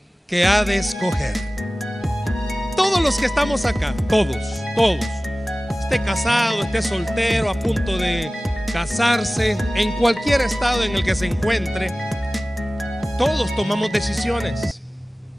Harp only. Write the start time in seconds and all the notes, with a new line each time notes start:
0.42 B2 G#3 A#3
1.56 B2 G#3 A#3
2.25 B2 G#3 A#3
2.94 B2 G#3 B3
3.40 B2 G#3 A#3
3.86 B2 G#3 A#3
4.08 C#3 G#3 E4
5.23 C#3 G#3 E4
5.91 C#3 G#3 E4
6.60 C#3 G#3 E4
7.06 C#3 G#3 A#3
7.52 C#3 G#3 E4
7.75 B2 G#3 A#3
8.89 B2 G#3 A#3
9.58 B2 G#3 A#3
10.27 B2 G#3 B3
10.72 B2 G#3 A#3
11.18 B2 G#3 A#3
11.41 C#3 G#3 E4
12.56 C#3 G#3 E4
13.24 C#3 G#3 E4
13.93 C#3 G#3 E4
14.39 C#3 G#3 A#3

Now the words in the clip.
que ha de escoger. Todos los que estamos acá, todos, todos, esté casado, esté soltero, a punto de casarse, en cualquier estado en el que se encuentre, todos tomamos decisiones,